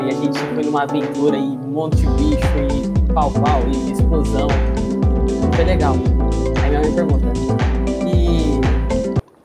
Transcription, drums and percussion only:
0.11 open hi-hat
0.25 closed hi-hat
0.37 clap, closed hi-hat
0.63 open hi-hat
0.77 closed hi-hat
0.89 closed hi-hat
1.02 clap
1.15 open hi-hat
1.28 closed hi-hat
1.92 kick, closed hi-hat, crash, shaker
2.06 high conga
2.18 snare, closed hi-hat, open hi-hat, high bongo, shaker
2.32 closed hi-hat, shaker
2.43 kick, snare, clap, closed hi-hat, shaker
2.57 closed hi-hat, high bongo
2.69 closed hi-hat, open hi-hat, high woodblock, shaker
2.84 closed hi-hat, shaker
2.96 kick, closed hi-hat, shaker
3.09 high bongo, low conga
3.21 closed hi-hat, open hi-hat, shaker
3.35 closed hi-hat, shaker
3.47 kick, snare, clap, closed hi-hat, high bongo, shaker
3.60 closed hi-hat, low conga
3.73 closed hi-hat, open hi-hat, high conga, shaker
3.87 closed hi-hat, shaker
3.99 kick, closed hi-hat, high bongo, shaker
4.25 closed hi-hat, open hi-hat, shaker
4.38 closed hi-hat, high bongo, shaker
4.50 kick, snare, clap, closed hi-hat, shaker
4.77 closed hi-hat, open hi-hat, high conga, high woodblock, shaker
4.90 closed hi-hat, high bongo, shaker
5.03 kick, closed hi-hat, shaker
5.16 low conga
5.28 closed hi-hat, open hi-hat, high bongo, shaker
5.42 closed hi-hat, high conga, shaker
5.54 kick, snare, clap, closed hi-hat, shaker
5.68 closed hi-hat, low conga
5.79 snare, open hi-hat, high bongo, shaker
5.94 closed hi-hat, high conga, shaker
6.05 kick, closed hi-hat, shaker
6.20 high bongo, high conga
6.32 snare, closed hi-hat, open hi-hat, shaker
6.46 closed hi-hat, shaker
6.57 kick, snare, clap, closed hi-hat, shaker
6.71 closed hi-hat, high bongo
6.83 closed hi-hat, open hi-hat, high woodblock, shaker
6.97 closed hi-hat, shaker
7.09 kick, closed hi-hat, high bongo, shaker
7.22 low conga
7.35 closed hi-hat, open hi-hat, shaker
7.49 closed hi-hat, shaker
7.60 kick, snare, clap, closed hi-hat, high bongo, shaker
7.75 closed hi-hat, low conga
7.87 closed hi-hat, open hi-hat, high conga, shaker
8.01 closed hi-hat, high bongo, shaker
8.13 kick, closed hi-hat, shaker
8.38 closed hi-hat, open hi-hat, shaker
8.53 closed hi-hat, high bongo, shaker
8.64 kick, snare, clap, closed hi-hat, shaker
8.90 closed hi-hat, open hi-hat, high bongo, high conga, high woodblock, shaker
9.04 closed hi-hat, shaker
9.16 kick, closed hi-hat

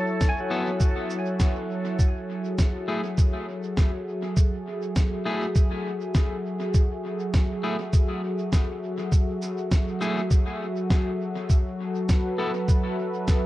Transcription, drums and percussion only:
0.21 kick, snare, cabasa
0.80 kick, cabasa
1.10 cabasa
1.40 kick, snare, cabasa
1.99 kick, cabasa
2.59 kick, snare, cabasa
3.18 kick, cabasa
3.77 kick, snare, cabasa
4.37 kick, cabasa
4.96 kick, snare, cabasa
5.55 kick, cabasa
6.15 kick, snare, cabasa
6.74 kick, cabasa
7.34 kick, snare, cabasa
7.93 kick, cabasa
8.53 kick, snare, cabasa
9.12 kick, cabasa
9.42 cabasa
9.72 kick, snare, cabasa
10.01 cabasa
10.31 kick, cabasa
10.90 kick, snare, cabasa
11.50 kick, cabasa
12.09 kick, snare, cabasa
12.68 kick, cabasa
13.28 kick, snare, cabasa

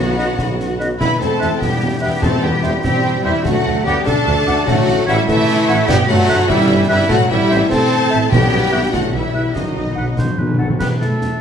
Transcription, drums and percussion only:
0.19 snare
0.39 concert bass drum, snare
0.60 snare
0.80 snare
1.01 concert bass drum, snare, crash
1.21 snare
1.42 snare
1.62 concert bass drum, snare
2.23 concert bass drum, snare
2.63 snare
2.84 concert bass drum, snare
3.45 concert bass drum, snare
4.07 concert bass drum, snare
4.48 snare
4.68 concert bass drum, snare
4.88 snare
5.08 snare
5.28 concert bass drum, snare
5.48 snare
5.69 snare
5.89 concert bass drum, snare, crash
6.09 snare
6.30 snare
6.50 concert bass drum, snare
7.10 concert bass drum, snare
7.51 snare
7.72 concert bass drum, snare
8.32 concert bass drum, snare
8.94 concert bass drum, snare
9.56 concert bass drum, snare
10.19 concert bass drum, snare
10.80 concert bass drum, snare, crash
11.02 snare
11.21 snare

